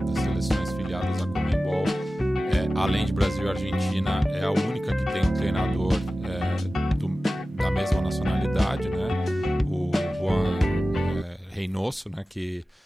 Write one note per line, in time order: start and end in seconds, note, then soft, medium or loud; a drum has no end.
0.00 0.15 D2 medium
0.00 2.49 F#3 medium
0.00 2.49 A3 medium
0.00 2.49 C4 medium
0.00 2.49 E4 medium
0.00 muted clean electric guitar stroke soft
0.16 0.98 C2 medium
0.16 0.34 E3 medium
0.16 0.34 A3 medium
0.16 0.33 C4 medium
0.16 0.33 F#4 medium
0.34 muted clean electric guitar stroke soft
0.50 1.50 C5 medium
0.50 kick medium
0.50 snare loud
0.50 closed hi-hat medium
0.68 muted clean electric guitar stroke soft
0.84 muted clean electric guitar stroke soft
1.01 1.34 F#2 medium
1.01 1.17 A3 soft
1.01 1.18 C4 soft
1.01 1.18 F#4 soft
1.18 muted clean electric guitar stroke soft
1.18 closed hi-hat medium
1.35 1.51 D2 medium
1.35 1.50 E3 medium
1.35 1.50 A3 medium
1.35 1.51 C4 medium
1.35 1.52 F#4 medium
1.51 2.16 D3 medium
1.51 1.70 D5 medium
1.51 muted clean electric guitar stroke soft
1.51 kick medium
1.72 2.19 A4 medium
1.85 2.03 E3 medium
1.85 2.03 A3 medium
1.85 2.02 C4 medium
1.85 2.01 F#4 medium
1.85 snare loud
1.85 closed hi-hat medium
2.03 muted clean electric guitar stroke soft
2.03 snare soft
2.19 2.36 C2 medium
2.19 2.86 F#4 medium
2.19 muted clean electric guitar stroke soft
2.36 2.57 A3 soft
2.36 2.57 C4 soft
2.36 2.56 F#4 soft
2.53 2.85 D2 medium
2.53 5.19 F#3 medium
2.53 5.19 A3 medium
2.53 5.19 C4 medium
2.53 5.19 D4 medium
2.53 kick loud
2.53 closed hi-hat medium
2.70 muted clean electric guitar stroke soft
2.87 3.68 C2 medium
2.87 3.04 E3 medium
2.87 3.05 A3 medium
2.87 3.04 C4 medium
2.87 3.04 F#4 medium
3.05 muted clean electric guitar stroke soft
3.21 4.20 C5 medium
3.21 kick medium
3.21 snare loud
3.21 closed hi-hat medium
3.39 muted clean electric guitar stroke soft
3.55 muted clean electric guitar stroke soft
3.72 4.04 F#2 medium
3.72 3.88 A3 soft
3.72 3.89 C4 soft
3.72 3.88 F#4 soft
3.89 muted clean electric guitar stroke soft
3.89 closed hi-hat medium
4.06 4.21 D2 medium
4.06 4.21 E3 soft
4.06 4.22 A3 medium
4.06 4.22 C4 medium
4.06 4.22 F#4 medium
4.22 4.86 D3 medium
4.22 4.41 D5 medium
4.22 muted clean electric guitar stroke soft
4.22 kick medium
4.43 4.89 A4 medium
4.55 4.73 E3 medium
4.55 4.74 A3 medium
4.55 4.73 C4 medium
4.55 4.72 F#4 medium
4.55 snare loud
4.55 closed hi-hat medium
4.73 muted clean electric guitar stroke soft
4.89 5.06 C2 loud
4.89 5.56 C5 medium
4.89 muted clean electric guitar stroke soft
5.07 5.28 A3 soft
5.07 5.27 C4 soft
5.07 5.26 F#4 medium
5.07 snare soft
5.23 5.55 D2 loud
5.23 7.89 F#3 medium
5.23 7.89 A3 medium
5.23 7.89 C4 medium
5.23 7.89 E4 medium
5.23 kick loud
5.23 closed hi-hat medium
5.40 muted clean electric guitar stroke soft
5.57 6.38 C2 medium
5.57 5.74 E3 medium
5.57 5.75 A3 medium
5.57 5.74 C4 medium
5.57 5.73 F#4 medium
5.74 muted clean electric guitar stroke soft
5.90 kick medium
5.90 snare loud
5.90 closed hi-hat medium
6.08 muted clean electric guitar stroke soft
6.24 muted clean electric guitar stroke soft
6.41 6.74 F#2 medium
6.41 6.57 A3 soft
6.41 6.57 C4 medium
6.41 6.58 F#4 medium
6.58 muted clean electric guitar stroke soft
6.58 closed hi-hat medium
6.75 6.91 D2 medium
6.75 6.90 E3 medium
6.75 6.91 A3 medium
6.75 6.91 C4 medium
6.75 6.91 F#4 medium
6.91 7.55 D3 medium
6.91 muted clean electric guitar stroke soft
6.91 kick medium
7.24 7.43 E3 medium
7.24 7.43 A3 medium
7.24 7.42 C4 medium
7.24 7.41 F#4 medium
7.24 snare loud
7.24 closed hi-hat medium
7.43 muted clean electric guitar stroke soft
7.58 7.76 C2 medium
7.58 7.77 B4 medium
7.58 muted clean electric guitar stroke soft
7.76 7.97 A3 soft
7.76 7.96 C4 soft
7.76 7.96 F#4 soft
7.76 8.43 D5 medium
7.92 8.24 D2 medium
7.92 10.24 F#3 medium
7.92 10.24 A3 medium
7.92 10.24 C4 medium
7.92 10.24 F#4 medium
7.92 kick loud
7.92 closed hi-hat medium
8.09 muted clean electric guitar stroke soft
8.25 9.07 C2 medium
8.25 8.43 E3 medium
8.25 8.43 A3 medium
8.25 8.43 C4 medium
8.25 8.42 F#4 medium
8.43 8.77 B4 medium
8.43 muted clean electric guitar stroke soft
8.59 kick medium
8.59 snare loud
8.59 closed hi-hat medium
8.77 9.27 A4 medium
8.77 muted clean electric guitar stroke soft
8.92 muted clean electric guitar stroke soft
9.10 9.43 F#2 medium
9.10 9.25 A3 soft
9.10 9.26 C4 soft
9.10 9.26 F#4 medium
9.26 9.60 F#4 medium
9.26 muted clean electric guitar stroke soft
9.26 closed hi-hat medium
9.43 9.59 D2 medium
9.43 9.59 E3 soft
9.43 9.60 A3 medium
9.43 9.60 C4 medium
9.43 9.60 F#4 medium
9.60 10.24 D3 medium
9.60 muted clean electric guitar stroke soft
9.60 kick medium
9.93 10.12 E3 medium
9.93 10.12 A3 medium
9.93 10.12 C4 medium
9.93 10.10 F#4 medium
9.93 10.28 D5 medium
9.93 snare loud
9.93 closed hi-hat medium
10.12 muted clean electric guitar stroke soft
10.12 snare soft
10.28 10.45 G#1 medium
10.28 10.62 F#3 soft
10.28 10.60 A3 soft
10.28 10.62 C4 soft
10.28 10.62 E4 soft
10.28 10.62 A4 medium
10.28 muted clean electric guitar stroke soft
10.45 10.62 A3 soft
10.45 10.62 C4 soft
10.45 10.61 F#4 soft
10.61 10.93 G1 medium
10.61 11.23 F3 medium
10.61 10.79 F3 medium
10.61 11.23 A3 medium
10.61 11.23 B3 medium
10.61 10.79 B3 medium
10.61 11.23 D4 medium
10.61 10.79 D4 medium
10.61 11.23 G4 medium
10.61 10.78 A4 medium
10.61 kick loud
10.61 closed hi-hat medium
10.79 muted clean electric guitar stroke soft
10.95 11.23 F1 medium
10.95 11.13 F3 medium
10.95 11.13 B3 medium
10.95 11.12 D4 medium
10.95 11.12 A4 medium
11.13 muted clean electric guitar stroke soft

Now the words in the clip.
das seleções filiadas à Comembol, é, além de Brasil e Argentina, é a única que tem um treinador é, do, da mesma nacionalidade, né? O Juan é, Reynoso, né, que